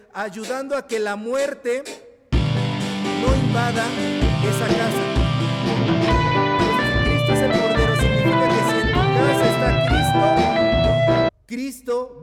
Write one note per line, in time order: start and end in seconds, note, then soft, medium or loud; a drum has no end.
0.43 closed hi-hat soft
0.90 closed hi-hat soft
1.38 closed hi-hat soft
1.85 closed hi-hat soft
2.32 3.50 G2 medium
2.32 2.54 G2 medium
2.32 2.55 D3 medium
2.32 2.56 G3 medium
2.32 kick medium
2.32 open hi-hat medium
2.55 2.79 G2 medium
2.55 2.80 D3 medium
2.55 2.81 G3 medium
2.55 3.25 B3 medium
2.55 open hi-hat soft
2.80 3.02 G2 medium
2.80 3.03 D3 medium
2.80 3.04 G3 medium
2.80 3.96 D4 medium
2.80 open hi-hat medium
3.03 3.26 G2 medium
3.03 3.26 D3 medium
3.03 3.28 G3 medium
3.03 4.93 G4 medium
3.03 open hi-hat soft
3.26 3.49 G2 medium
3.26 3.50 D3 medium
3.26 3.52 G3 medium
3.26 3.72 B3 medium
3.26 kick medium
3.26 open hi-hat medium
3.51 3.73 G2 medium
3.51 3.74 D3 medium
3.51 4.43 G3 medium
3.51 3.75 G3 medium
3.51 open hi-hat soft
3.73 3.95 G2 medium
3.73 3.97 D3 medium
3.73 3.98 G3 medium
3.73 4.21 B3 medium
3.73 open hi-hat medium
3.96 4.19 G2 medium
3.96 4.20 D3 medium
3.96 4.21 G3 medium
3.96 4.21 D4 medium
3.96 open hi-hat soft
4.19 5.38 C3 medium
4.19 4.42 C3 medium
4.19 4.43 G3 medium
4.19 4.44 C4 medium
4.19 kick medium
4.19 open hi-hat medium
4.43 4.69 C3 medium
4.43 5.15 G3 medium
4.43 4.69 G3 medium
4.43 4.70 C4 medium
4.43 open hi-hat soft
4.68 4.91 C3 medium
4.68 4.92 G3 medium
4.68 4.92 C4 medium
4.68 5.86 E4 medium
4.68 snare medium
4.68 open hi-hat medium
4.81 snare soft
4.92 5.14 C3 medium
4.92 5.15 G3 medium
4.92 5.16 C4 medium
4.92 6.11 G4 medium
4.92 open hi-hat soft
5.15 5.38 C3 medium
5.15 5.38 G3 medium
5.15 5.63 G3 medium
5.15 5.39 C4 medium
5.15 kick loud
5.15 open hi-hat medium
5.39 5.60 C3 medium
5.39 6.10 E3 medium
5.39 5.61 G3 medium
5.39 5.62 C4 medium
5.39 open hi-hat soft
5.61 5.84 C3 medium
5.61 5.85 G3 medium
5.61 6.11 G3 medium
5.61 5.86 C4 medium
5.61 snare soft
5.76 mid tom soft
5.86 6.08 C3 medium
5.86 6.09 G3 medium
5.86 6.09 C4 medium
5.86 6.11 E4 medium
5.86 mid tom medium
6.01 snare medium
6.09 6.29 G1 medium
6.09 6.82 B4 medium
6.09 kick medium
6.09 crash medium
6.35 6.57 G3 medium
6.35 6.58 B3 medium
6.35 6.58 D4 medium
6.35 6.58 G4 medium
6.58 6.67 G1 medium
6.58 6.89 G3 medium
6.58 6.89 B3 medium
6.58 6.89 D4 medium
6.58 6.89 G4 medium
6.58 snare medium
6.58 open hi-hat soft
6.79 6.91 B1 medium
6.79 7.51 D5 medium
6.94 7.12 G1 medium
6.94 kick medium
7.05 kick medium
7.05 open hi-hat soft
7.28 7.47 D2 medium
7.28 7.51 G3 medium
7.28 7.52 B3 medium
7.28 7.52 D4 medium
7.28 7.52 G4 medium
7.51 7.83 G3 medium
7.51 7.83 B3 medium
7.51 7.83 D4 medium
7.51 7.83 G4 medium
7.51 7.73 E5 medium
7.51 snare medium
7.51 open hi-hat soft
7.76 7.86 B1 medium
7.76 7.98 D5 medium
7.76 kick medium
7.99 8.09 C2 medium
7.99 8.33 C5 medium
7.99 kick medium
7.99 open hi-hat soft
8.12 8.39 C2 medium
8.25 8.47 E3 medium
8.25 8.47 G3 medium
8.25 8.47 C4 medium
8.25 8.47 E4 medium
8.33 8.67 B4 medium
8.47 8.65 C3 medium
8.47 8.78 E3 medium
8.47 8.78 G3 medium
8.47 8.78 C4 medium
8.47 8.79 E4 medium
8.47 snare medium
8.47 open hi-hat soft
8.69 8.94 A4 medium
8.84 kick medium
8.93 9.31 C3 medium
8.93 9.42 G4 medium
8.93 kick medium
8.93 open hi-hat soft
9.19 9.42 E3 medium
9.19 9.43 G3 medium
9.19 9.42 C4 medium
9.19 9.42 E4 medium
9.19 snare soft
9.41 9.78 C3 medium
9.41 9.73 E3 medium
9.41 9.73 G3 medium
9.41 9.73 C4 medium
9.41 9.85 E5 medium
9.41 snare medium
9.41 open hi-hat soft
9.45 9.74 E4 medium
9.66 kick medium
9.88 10.08 E2 medium
9.88 10.61 G5 medium
9.88 kick loud
9.88 open hi-hat soft
10.14 10.36 E3 medium
10.14 10.37 G3 medium
10.14 10.37 B3 medium
10.14 10.37 E4 medium
10.36 10.45 E2 medium
10.36 10.68 E3 medium
10.36 10.68 G3 medium
10.36 10.68 B3 medium
10.36 10.68 E4 medium
10.36 snare medium
10.36 open hi-hat soft
10.56 11.13 E5 medium
10.61 10.69 A2 medium
10.72 10.90 E2 medium
10.72 kick medium
10.84 kick medium
10.84 open hi-hat soft
11.07 11.26 B1 medium
11.07 11.29 E3 medium
11.07 11.29 G3 medium
11.07 11.29 B3 medium
11.07 11.29 E4 medium
11.07 snare soft
11.16 11.29 E5 medium